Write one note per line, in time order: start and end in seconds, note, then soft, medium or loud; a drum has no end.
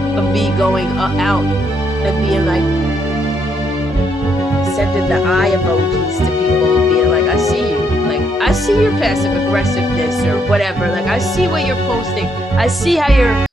0.00 1.63 G1 soft
0.00 1.63 G2 soft
0.00 0.53 C#4 soft
0.00 1.64 G4 soft
0.00 0.52 B4 soft
0.00 1.63 B4 soft
0.00 1.64 B4 soft
0.00 2.77 G5 soft
0.25 taiko soft
0.53 1.09 B3 soft
0.53 0.82 A4 soft
0.82 1.68 G4 soft
1.11 1.53 D4 medium
1.55 1.68 B3 soft
1.67 3.91 D2 soft
1.67 2.10 A3 medium
1.67 3.91 A4 soft
1.67 2.24 A4 soft
1.67 3.91 D5 soft
2.25 2.81 E4 medium
2.25 2.53 B4 soft
2.53 2.81 A4 soft
2.81 3.95 D4 soft
2.81 3.10 G4 soft
2.81 3.94 F5 soft
3.11 3.95 F4 soft
3.94 4.01 F#1 soft
3.94 4.00 F#2 medium
3.94 5.05 C#4 medium
3.94 4.00 C#4 soft
3.94 4.22 A4 soft
3.94 4.23 A4 soft
3.94 6.16 C#5 soft
3.94 8.44 F#5 soft
3.94 taiko soft
4.23 4.29 F#1 soft
4.23 4.28 F#2 soft
4.23 4.29 A4 soft
4.23 4.51 B4 soft
4.37 4.43 F#2 soft
4.37 4.43 F#4 soft
4.51 4.57 F#1 medium
4.51 4.57 F#2 medium
4.51 4.57 C#4 medium
4.51 5.64 C#5 soft
4.65 4.71 F#2 soft
4.65 4.71 F#4 soft
4.79 4.85 F#1 soft
4.79 4.85 F#2 soft
4.79 4.85 A4 soft
4.79 taiko soft
4.93 4.99 F#2 soft
4.93 4.99 F#4 soft
5.07 5.13 F#1 medium
5.07 5.13 F#2 soft
5.07 5.13 C#4 soft
5.07 5.63 F#4 medium
5.21 5.28 F#2 soft
5.21 5.27 F#4 soft
5.35 5.42 F#1 soft
5.35 5.41 F#2 soft
5.35 5.41 A4 soft
5.49 5.56 F#2 soft
5.49 5.55 F#4 soft
5.63 5.69 F#1 medium
5.63 5.69 F#2 medium
5.63 5.69 C#4 medium
5.63 6.06 F#4 medium
5.63 6.20 A4 medium
5.77 5.83 F#2 soft
5.77 5.83 F#4 soft
5.91 5.98 F#1 soft
5.91 5.97 F#2 soft
5.91 5.97 A4 soft
6.05 6.20 E4 medium
6.19 6.26 D#2 medium
6.19 6.26 D#2 soft
6.19 6.26 D#4 soft
6.19 7.32 F#4 medium
6.19 6.47 A#4 soft
6.19 8.44 D#5 soft
6.19 8.44 D#5 medium
6.48 6.54 D#2 soft
6.48 6.54 A#4 soft
6.48 6.77 C5 soft
6.62 6.68 D#2 soft
6.62 6.68 F#4 soft
6.76 6.82 D#2 medium
6.76 6.83 D#2 soft
6.76 6.82 D#4 soft
6.76 7.05 A#4 soft
6.91 6.97 D#2 soft
6.91 6.96 F#4 soft
7.04 7.10 D#2 soft
7.04 7.11 D#2 soft
7.04 7.10 A#4 soft
7.04 7.33 C#5 medium
7.18 7.25 D#2 soft
7.18 7.24 F#4 soft
7.32 7.38 D#2 soft
7.32 7.40 D#2 medium
7.32 7.39 D#4 medium
7.32 7.89 G#4 medium
7.32 7.62 C5 soft
7.47 7.54 D#2 soft
7.47 7.53 F#4 soft
7.61 7.67 D#2 soft
7.61 7.68 D#2 soft
7.61 7.67 A#4 soft
7.61 7.90 A#4 soft
7.75 7.82 D#2 soft
7.75 7.81 F#4 soft
7.89 7.96 D#2 medium
7.89 7.96 D#4 medium
7.89 8.47 F#4 medium
7.89 8.19 G#4 soft
8.03 8.11 D#2 soft
8.03 8.09 F#4 soft
8.18 8.24 D#2 soft
8.18 8.25 D#2 soft
8.18 8.24 A#4 soft
8.18 8.48 A#4 soft
8.47 8.53 G1 soft
8.47 8.53 G2 medium
8.47 8.53 D4 soft
8.47 9.05 D4 medium
8.47 8.74 B4 soft
8.47 9.62 B4 soft
8.47 10.72 D5 soft
8.47 10.72 G5 soft
8.47 taiko soft
8.75 8.81 G1 soft
8.75 8.82 G2 soft
8.75 8.81 B4 soft
8.89 8.96 G2 soft
8.89 8.95 G4 soft
9.03 9.10 G1 soft
9.03 9.10 G2 soft
9.03 9.62 C#4 medium
9.03 9.09 D4 soft
9.17 9.25 G2 soft
9.17 9.23 G4 soft
9.32 9.38 G1 soft
9.32 9.39 G2 soft
9.32 9.38 B4 soft
9.46 9.54 G2 soft
9.46 9.52 G4 soft
9.60 9.67 G1 soft
9.60 9.68 G2 soft
9.60 10.60 B3 medium
9.60 9.66 D4 soft
9.60 10.18 D5 soft
9.75 9.83 G2 soft
9.75 9.81 G4 soft
9.89 9.97 G1 soft
9.89 9.96 G2 soft
9.89 9.95 B4 soft
10.03 10.11 G2 soft
10.03 10.09 G4 soft
10.17 10.24 G1 soft
10.17 10.26 G2 soft
10.17 10.23 D4 soft
10.17 10.47 B4 soft
10.31 10.40 G2 soft
10.31 10.38 G4 soft
10.46 10.54 G1 soft
10.46 10.54 G2 soft
10.46 10.77 G4 soft
10.46 10.52 B4 soft
10.75 10.83 F#1 soft
10.75 10.83 F#2 soft
10.75 11.33 G3 medium
10.75 10.81 C#4 soft
10.75 12.80 A4 soft
10.75 12.87 C#5 soft
10.75 12.84 F#5 soft
10.75 12.88 A5 soft
11.05 11.12 F#1 soft
11.05 11.12 F#2 soft
11.05 11.11 A4 soft
11.19 11.26 F#2 soft
11.19 11.25 F#4 soft
11.34 11.41 F#1 soft
11.34 11.40 F#2 soft
11.34 12.80 F#3 soft
11.34 11.40 C#4 soft
11.48 11.55 F#2 soft
11.48 11.54 F#4 soft
11.63 11.70 F#1 soft
11.63 11.69 F#2 soft
11.63 11.69 A4 soft
11.76 11.83 F#2 soft
11.76 11.82 F#4 soft
11.91 11.99 F#1 soft
11.91 11.98 F#2 soft
11.91 11.97 C#4 soft
12.05 12.12 F#2 soft
12.05 12.11 F#4 soft
12.20 12.28 F#1 soft
12.20 12.26 F#2 soft
12.20 12.26 A4 soft
12.35 12.42 F#2 soft
12.35 12.41 F#4 soft
12.50 12.57 F#1 soft
12.50 12.56 F#2 soft
12.50 12.56 C#4 soft
12.65 12.71 F#2 soft
12.65 12.71 F#4 soft
12.80 12.86 F#1 soft
12.80 12.85 F#2 soft
12.80 12.86 A4 soft
13.08 13.46 F#2 soft
13.08 13.46 F#3 soft
13.08 13.46 F#3 medium
13.08 13.46 C#4 soft
13.08 13.46 C#4 medium
13.08 13.46 A4 soft
13.08 13.46 A4 medium
13.08 13.46 F#5 soft
13.08 13.46 A5 medium
13.08 taiko medium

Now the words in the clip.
of me going uh, out and being like, sending the eye emojis to people being like i see you like i see your passive aggressiveness or whatever like i see what you're posting i see how you're